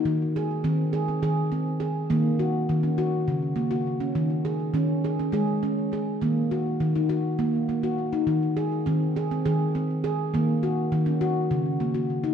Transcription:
X:1
M:7/8
L:1/16
Q:1/4=102
K:Abmix
V:1 name="Handpan"
E z A2 C2 A C A2 C2 A2 | B,2 G2 z D G2 z2 B, G2 D- | D z A2 D2 A D A2 D2 A2 | B,2 G2 z E G2 z2 B, G2 E- |
E z A2 C2 A C A2 C2 A2 | B,2 G2 z D G2 z2 B, G2 E |]
V:2 name="Handpan" clef=bass
E,4 E,4 E,6 | E,4 E,4 D,6 | E,4 E,4 A,6 | E,4 E,4 B,6 |
E,4 E,4 E,6 | E,4 E,4 D,6 |]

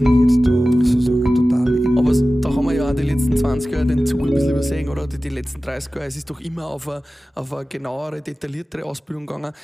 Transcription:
X:1
M:5/4
L:1/8
Q:1/4=135
K:C#m
V:1 name="Marimba"
B,2 F B,2 F B,2 F B, | G2 C G2 B, G2 B, G | [CEGc]8- [CEGc]2- | [CEGc]8- [CEGc]2 |]
V:2 name="Upright bass" clef=bass
B,,,2 F,,2 B,,,2 F,, z B,,,2 | C,,2 G,,,2 C,,2 G,,, z C,,2 | C,,8- C,,2- | C,,8- C,,2 |]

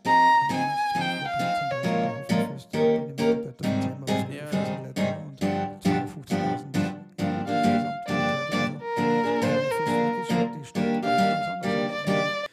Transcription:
X:1
M:4/4
L:1/8
Q:"Swing" 1/4=135
K:Gphr
V:1 name="Violin"
b2 a2 g f2 _d- | _d z6 z | z8 | z8 |
[K:Gm] z f2 z d2 d B- | B2 c B3 z2 | z f2 z d d d2 |]
V:2 name="Steel-string acoustic guitar"
[F,CEA] z [F,CEA] z [F,CEA] z [F,CEA] z | [B,,F,A,_DFB] z [B,,F,A,DFB] z [E,B,DGB] z [E,B,DGB] z | [A,,E,G,CEA] z [A,,E,G,CEA] z [A,,E,G,CEA] z [A,,E,G,CEA] z | [G,,D,F,=B,DG] z [G,,D,F,B,DG] z [G,,D,F,B,DG] z [G,,D,F,B,DG] z |
[K:Gm] [G,,D,F,B,DG] [F,B,DG] [G,,D,F,B,DG] z [G,,D,F,B,DG] z [G,,D,F,B,DG] z | [B,,D,F,B,D_A] [F,B,DA] [B,,D,F,B,DA] z [B,,D,F,B,DA] z [B,,D,F,B,DA] z | [E,G,B,DG] [B,DG] [E,G,B,DG] z [E,G,B,DG] z [E,G,B,DG] z |]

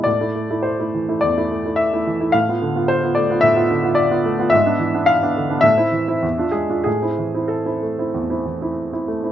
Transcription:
X:1
M:4/4
L:1/16
Q:1/4=106
K:Am
V:1 name="Grand piano"
d4 c4 d4 e4 | f4 c2 d2 e4 d4 | e4 f4 e6 ^G2 | ^G4 A8- A2 z2 |]
V:2 name="Grand piano"
A,, [A,E] A, [A,E]2 [A,E] E, [A,E] E,, [A,E] A, [A,E]2 [A,E] E, [A,E] | A,, [B,F] D, [B,F]2 [B,F] A, [B,F] A,, [B,F] D, [B,F]2 [B,F] A, [B,F] | ^G,, [B,D] E, [B,D]2 [B,D] D, [B,D] A,, [CE] E, [CE] E,, [DF] ^G, [DF] | A,, [CE] E, [CE]2 [CE] A, [CE] E,, [CE] E, [CE]2 [CE] A, [CE] |]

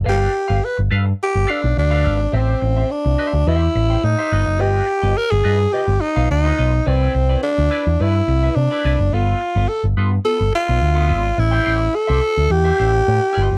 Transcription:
X:1
M:4/4
L:1/16
Q:1/4=106
K:Am
V:1 name="Clean electric guitar"
[ABf]2 z [ABf] z2 [ABf] z3 [ABf] z2 [ABf] [ABf] z | [Gce]2 z [Gce] z2 [Gce] z [Gce] z2 [Gcg] z [Gce] [FB_e] z | [FB_e]2 z [FBe] z2 [FBe] z [FBe] z2 [FBf] z [FBe] [FBe] z | [EBd]2 z [EBd] z2 [EBd] z [EBd] z2 [EBe] z [EBd] [EBd] z |
[B,FA]2 z [B,FA] z2 [B,FA] z [B,FA] z2 [B,FB] z [B,FA] [B,FA] z | z [Gcg] [Gcg] z2 [Gce] z3 [Gce] [Gce] z3 [FB_e] z |]
V:2 name="Tenor saxophone"
G4 B z3 G2 D2 D4 | C4 D4 E4 ^D4 | G4 _B ^G3 =G2 _E2 E4 | C4 D4 E4 D4 |
F4 A z3 A2 F6 | E4 A4 G8 |]
V:3 name="Picked electric bass" clef=bass
G,,,2 z G,,, z G,,, G,,2 z G,,, z B,,, D,,2 ^G,,,2 | A,,,2 A,,,2 z C,, z D,, E,,2 A,,,2 A,, z G,,, ^F,,, | G,,,2 z G,,, z G,,, G,,2 z G,,, z B,,, D,,2 B,,,2 | C,,2 C,,2 z D,, z E,, G,,2 C,,2 C, z C,, ^F,,, |
G,,,2 z G,,, z G,,, G,,2 z G,,, z B,,, D,,2 ^G,,,2 | A,,,2 A,,,2 z C,, z D,, E,,2 A,,,2 A,, z G,,, ^F,,, |]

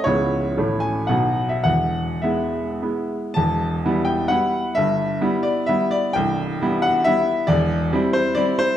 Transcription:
X:1
M:3/4
L:1/16
Q:1/4=127
K:E
V:1 name="Grand piano"
c6 g2 f3 e | f4 e6 z2 | [K:Em] a6 g2 f4 | e6 d2 e2 d2 |
g6 f2 e4 | d6 c2 d2 c2 |]
V:2 name="Grand piano" clef=bass
[C,,,C,,G,B,E]4 [A,,,A,,A,CE]4 [B,,,B,,F,B,D]4 | [E,,,E,,]4 [G,B,E]4 [G,B,E]4 | [K:Em] [E,,,E,,]4 [G,B,E]4 [G,B,E]4 | [G,,,G,,]4 [G,B,E]4 [G,B,E]4 |
[C,,,C,,]4 [G,B,E]4 [G,B,E]4 | [E,,,E,,]4 [G,CE]4 [G,CE]4 |]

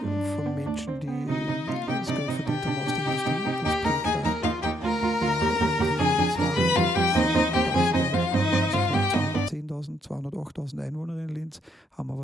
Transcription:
X:1
M:6/8
L:1/8
Q:3/8=102
K:Cm
V:1 name="Violin"
z2 g z2 g | e2 f g d e | g6 | g b a b f g |
b6 | a2 b =b f g | e2 g a e f | e2 f g e d |]
V:2 name="Violin"
D3 z3 | E2 F G D E | G6 | G B A B F G |
B6 | A2 B =B F G | E2 G A E F | E2 F G E D |]
V:3 name="Viola"
z2 =B, D C B, | E E E E E E | D D D E E E | E E E E E E |
F F F G G G | D D D G, G, G, | C C C C C C | C C C =B, B, B, |]
V:4 name="Cello" clef=bass
G,,3 D,,3 | C, C, C, C, C, C, | =B,, B,, B,, C, C, C, | E,, E,, E,, E,, E,, E,, |
D,, D,, D,, E,, E,, E,, | F,, F,, F,, F,, F,, F,, | E,, E,, E,, F,, F,, F,, | G,, G,, G,, G,, G,, G,, |]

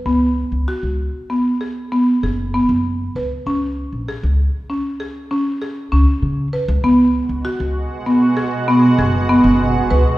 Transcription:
X:1
M:11/8
L:1/16
Q:1/4=98
K:Abdor
V:1 name="Marimba"
C4 G4 C2 A2 C2 A2 C4 c2 | D4 A4 D2 A2 D2 A2 D4 c2 | C4 G4 C2 A2 C2 A2 C4 c2 |]
V:2 name="Ambient pad" clef=bass
z16 z6 | z16 z6 | [C,A,G]16- [C,A,G]6 |]
V:3 name="Upright bass" clef=bass
D,,3 D,, z D,,2 z6 z G,,,3 G,,,3 D,, z | D,,3 B,,, z D,,2 z8 z D,, z D,2 z D,, | D,,3 D,, z D,,2 z6 z G,,,3 G,,,3 D,, z |]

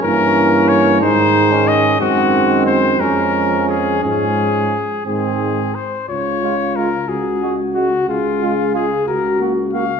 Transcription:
X:1
M:6/8
L:1/16
Q:3/8=60
K:Db
V:1 name="Trumpet"
B4 d2 c4 e2 | G4 c2 B4 A2 | A6 A4 c2 | d4 B2 A4 G2 |
F4 A2 B2 z2 f2 |]
V:2 name="Flugelhorn"
D6 E3 D3 | C6 D6 | D4 z2 C4 z2 | z2 F2 F2 z2 G2 G2 |
z2 F2 F2 z2 G2 G2 |]
V:3 name="French horn"
B,6 A,6 | A,6 A,6 | A,4 z2 A,4 z2 | F6 G6 |
A6 G6 |]
V:4 name="Euphonium" clef=bass
=E,6 _E,6 | E,6 F,6 | F,4 z2 E,4 z2 | z2 A,2 A,2 z2 A,2 A,2 |
z2 A,2 A,2 z2 B,2 B,2 |]
V:5 name="Tuba" clef=bass
=G,,6 A,,6 | G,,6 F,,6 | A,,4 z2 A,,4 z2 | D,,6 D,,6 |
D,,6 D,,6 |]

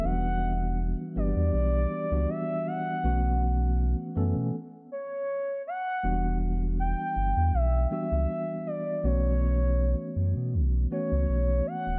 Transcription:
X:1
M:4/4
L:1/16
Q:"Swing 16ths" 1/4=80
K:Edor
V:1 name="Soft synth lead"
f4 z2 d6 e2 f2- | f4 z6 c4 f2- | f2 z2 g4 e2 e4 d2 | c8 z2 c4 f2 |]
V:2 name="Tine electric piano"
[E,F,G,B,DF]4 z2 [E,G,B,DG]3 z2 [E,G,B,DF]3 z2 | [E,A,B,CF]4 z2 [E,A,B,CA]2 z8 | [E,G,B,DF]4- [E,G,B,DF] z4 z [E,G,B,DF]4 z2 | [E,A,B,CF]4- [E,A,B,CF] z4 z [E,A,B,CF]4 z2 |]
V:3 name="Sub bass" clef=bass
E,,,4- E,,, z G,,, E,, B,,,2 z C,, z4 | B,,,4- B,,, z F,, B,, z8 | E,,,4- E,,, z G,,, E,, B,,,2 z C,, z4 | B,,,4- B,,, z F,, B,, B,,,2 z C,, B,,,2 z D,,, |]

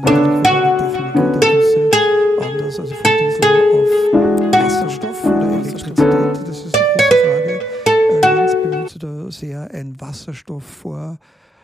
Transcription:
X:1
M:4/4
L:1/16
Q:"Swing 16ths" 1/4=81
K:Bdor
V:1 name="Oud"
D2 F4- F A3 G6 | A2 G6 F6 z2 | z4 d c B4 A2 F4 |]
V:2 name="Upright piano"
[C,D,B,Ac]6 [D,B,CF]2 z8 | z6 [E,G,D^EF]2 z4 [=E,G,DF]2 z2 | [D,B,CA]2 z12 z2 |]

